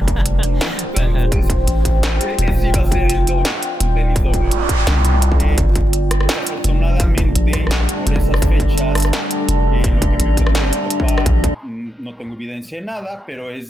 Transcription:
Already playing: F1 F4 C5 G5
0.08 kick, closed hi-hat
0.26 closed hi-hat
0.43 closed hi-hat
0.61 snare, closed hi-hat
0.79 closed hi-hat
0.96 D#1, closed hi-hat
1.32 kick, closed hi-hat
1.50 kick, closed hi-hat
1.67 A1, closed hi-hat
1.85 kick, closed hi-hat
2.03 snare, closed hi-hat
2.21 closed hi-hat
2.38 D#1, closed hi-hat
2.48 kick
2.74 F1 D5, kick, closed hi-hat
2.92 kick, closed hi-hat
3.10 closed hi-hat
3.27 closed hi-hat
3.45 snare, closed hi-hat
3.63 closed hi-hat
3.80 D#1, closed hi-hat
4.16 kick, closed hi-hat, noise sweep
4.34 kick, closed hi-hat
4.51 closed hi-hat
4.69 kick, closed hi-hat
4.87 C2, snare, closed hi-hat
5.05 closed hi-hat
5.22 closed hi-hat
5.32 kick
5.40 closed hi-hat
5.58 G1 G3 D4 A4, kick, closed hi-hat
5.76 kick, closed hi-hat
5.93 closed hi-hat
6.11 cross-stick, closed hi-hat
6.21 cross-stick
6.29 snare, closed hi-hat
6.47 closed hi-hat
6.64 F1, closed hi-hat
7.00 kick, closed hi-hat
7.18 kick, closed hi-hat
7.36 A#1, closed hi-hat
7.53 kick, cross-stick, closed hi-hat
7.67 cross-stick
7.71 snare, closed hi-hat
7.81 cross-stick
7.89 closed hi-hat
8.06 F1, closed hi-hat
8.16 kick
8.34 cross-stick
8.42 G1, kick, closed hi-hat
8.60 kick, closed hi-hat
8.78 closed hi-hat
8.95 cross-stick, closed hi-hat
8.98 closed hi-hat
9.00 closed hi-hat
9.02 cross-stick, closed hi-hat
9.13 snare, closed hi-hat
9.31 closed hi-hat
9.48 F1, closed hi-hat
9.84 kick, closed hi-hat
10.02 kick, closed hi-hat
10.19 A1, closed hi-hat
10.37 kick, closed hi-hat
10.47 cross-stick
10.55 snare, closed hi-hat
10.64 cross-stick
10.73 closed hi-hat
10.90 closed hi-hat
11.00 kick
11.08 closed hi-hat
11.18 cross-stick
11.26 A#1 A#3 F4 C5, kick, closed hi-hat
11.44 kick, closed hi-hat

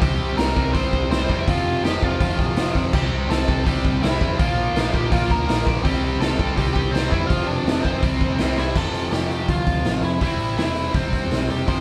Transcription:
0.00 C2 C3 G3 C4 G4 G5, kick, open hi-hat
0.20 C2
0.37 C2 C3 G3 C4 A#4 A#5, snare, open hi-hat
0.55 C2 C3 G3 C4, kick
0.73 C2 C3 G3 C4 C5 C6, kick, open hi-hat
0.93 C2, kick
1.10 C2 C3 G3 C4 C5 C6, snare, open hi-hat
1.28 F2 C3 G3 C4, kick
1.39 E5
1.47 F1 F2 C3 F3 F4 F5, kick, open hi-hat
1.83 F1 F2 C3 F3 G4 G5, snare, open hi-hat
2.02 F1 F2 C3 F3 F4 F5, kick
2.20 F1 F2 C3 F3, kick, open hi-hat
2.39 A#1, kick
2.56 F1 F2 C3 F3, snare, open hi-hat
2.75 F1 F2 C3 F3, kick
2.93 C2 C3 G3 C4 G4 G5, kick, crash
3.12 C2
3.29 C2 C3 G3 C4 A4 A5, snare, open hi-hat
3.47 C2 C3 G3 C4, kick
3.65 C2 C3 G3 C4 G4 G5, kick, open hi-hat
3.85 C2, kick
4.02 C2 C3 G3 C4 E4 E5, snare, open hi-hat
4.20 F2 C3 G3 C4, kick
4.38 A#1 A#2 F3 A#3 F4 F5, kick, open hi-hat
4.75 A#1 A#2 F3 A#3, snare, open hi-hat
4.92 A#1 A#2 F3 A#3 G4 G5, kick
5.11 A#1 A#2 F3 A#3 F4 F5, kick, open hi-hat
5.30 D2 A#4 A#5, kick
5.47 A#1 A#2 F3 A#3, snare, open hi-hat
5.66 A#1 A#2 F3 A#3, kick
5.84 C2 C3 G3 C4 G4 G5, kick, open hi-hat
6.03 C2
6.20 C2 C3 G3 C4 A4 A5, snare, open hi-hat
6.38 C2 C3 G3 C4, kick
6.56 C2 C3 G3 C4 G4 G5, kick, open hi-hat
6.74 C2 G4 G5, kick
6.91 C2 C3 G3 C4 C5, open hi-hat
6.96 snare
7.11 F2 C3 G3 C4 E4 E5, kick
7.27 F1 F2 C3 F3 F4 F5, kick, open hi-hat
7.46 D4 D5
7.65 F1 F2 C3 F3, snare, open hi-hat
7.83 F1 F2 C3 F3 C4 C5, kick
8.02 C2 C3 G3 C4, kick, open hi-hat
8.21 F2, kick
8.38 C2 C3 G3 C4, snare, open hi-hat
8.57 C2 C3 G3 C4 E4 E5, snare
8.75 F1 F2 C3 F3 A4 A5, kick, crash
8.94 F1, open hi-hat
9.12 F1 G4 G5, snare, open hi-hat
9.29 F1, open hi-hat
9.48 D2 F4 F5, kick, open hi-hat
9.67 kick, open hi-hat
9.85 A1, snare, open hi-hat
10.03 F2 E4 E5, open hi-hat
10.21 E1 C3 G3 C4 E4 E5, kick, open hi-hat
10.39 A1, open hi-hat
10.57 E1 E4 E5, snare, open hi-hat
10.75 open hi-hat
10.94 E1 C4 C5, kick, open hi-hat
11.13 E1, kick, open hi-hat
11.31 B1, snare, open hi-hat
11.49 E1 G4 G5, open hi-hat
11.66 F1 F2 C3 F3 C5 C6, kick, open hi-hat

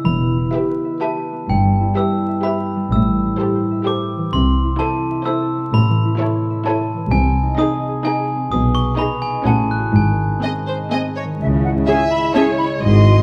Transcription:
Already playing: E4
0.05 E1 E2 E3 B5
0.21 B3
0.37 E4
0.53 G4 B4 E5
0.70 B4
0.85 E5
1.01 G4 B4 E5 A5
1.17 G4
1.33 B3
1.49 G1 G2 G5
1.65 G3
1.81 E4
1.96 G4 B4 E5 E6
2.12 B4
2.28 E5
2.43 G4 B4 E5 B5
2.60 G4
2.76 G3
2.92 A1 A2 E6
3.08 E3
3.24 E4
3.39 G4 A4 C5
3.55 C5
3.71 E5
3.86 G4 A4 C5 D6
4.02 G4
4.18 E3
4.33 C2 C3 C6
4.49 C4
4.64 E4
4.79 E4 A4 C5 A5
4.95 C5
5.10 E5
5.25 E4 A4 C5 E6
5.42 A4
5.58 C4
5.74 A1 A2 B5
5.90 E3
6.05 E4
6.20 E4 A4 C#5
6.35 C#5
6.50 E5
6.66 E4 A4 C#5 A5
6.81 A4
6.97 E3
7.11 C2 C3 G#5
7.27 C4
7.42 D#4
7.58 D#4 G#4 D#5 D#6
7.73 D#5
7.89 G#4
8.05 D#4 G#4 D#5 G#5
8.21 G#4
8.36 C4
8.51 B1 B2 D#6
8.67 B3
8.75 C#6
8.83 D#4
8.98 D#4 G#4 D#5 B5
9.14 B4
9.22 G#5
9.30 D#5
9.45 A1 A2 C#4 F#4 F#5 A5
9.62 C#4
9.71 F#6
9.78 F#4 C#5
9.94 G#1 G#2 G#5
10.11 D#3
10.28 D#4
10.43 C4 G#4 D#5
10.60 C5
10.68 C5
10.76 D#5
10.91 C4 G#4 C5 D#5 G#5
11.09 G#4
11.16 C#5 D#5
11.24 D#3
11.40 C#2 C#3 G#3 E4 E5
11.64 E4 F#5
11.87 C#3 C#4 G#4 C#5 E5 G#5
12.11 D#5 B5
12.34 C#3 C#4 G#4 C#5 E5 G#5 A5
12.58 E4 B5
12.81 G#1 G#2 F#4 D#5 C6
13.06 F#4

